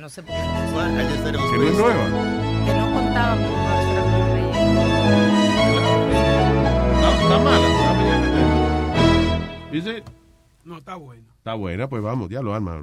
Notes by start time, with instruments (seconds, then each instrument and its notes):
0.28 double bass section E1, cello section E2, viola section G#3 E4, french horn section G#3 B3, violin section E5 B5
0.55 violin section C#5 A5
0.83 double bass section G#1, cello section G#2, violin section B4 G#5
1.09 violin section D#5 B5
1.36 double bass section E1, cello section E2, viola section G#3 G#4, violin section E5 C#6
1.62 violin section D#5 B5
1.88 double bass section G#1, cello section G#2, viola section B3 E4, violin section B4 G#5
2.14 violin section A4 F#5
2.40 double bass section A1, cello section A2, french horn section A3 C#4, viola section C#4 E4, violin section A4 E5
2.67 violin section C#5 A5
2.94 double bass section G#1, cello section G#2, viola section B3, violin section A4 F#5
3.21 violin section G#4 E5
3.49 double bass section F#1, cello section F#2, viola section A3 F#4, violin section C#5 A5
4.02 double bass section A1, cello section A2, viola section C#4
4.28 viola section B3
4.53 double bass section G#1, cello section G#2, french horn section G#3 E4, viola section E4, violin section E5 B5
4.79 violin section C#5 A5
5.05 double bass section G#2, cello section G#3, viola section D#4, violin section B4 G#5
5.31 violin section D#5 B5
5.57 double bass section A1, cello section A2, french horn section A3, viola section A3 C#4, violin section E5 C#6
5.84 violin section D#5 B5
6.11 double bass section C#2, cello section C#3, viola section A3, violin section C#5 A5
6.38 violin section A4 F#5
6.64 double bass section B1, cello section B2, french horn section G#3, viola section B3 E4, violin section B4 G#5
6.93 violin section D#5 B5
7.20 double bass section E2, cello section E3, viola section G#4, violin section E5 C#6
7.49 violin section D#5 B5
7.77 double bass section B1, cello section B2, french horn section A3 D#4, viola section C#4 F#4, violin section D#5 A5
8.05 violin section B4 G#5
8.34 double bass section D#2, cello section D#3, viola section B3 F#4, violin section A4 F#5
8.93 double bass section E1, cello section E2, french horn section G#3 E4, viola section G#3 E4, violin section E4 E5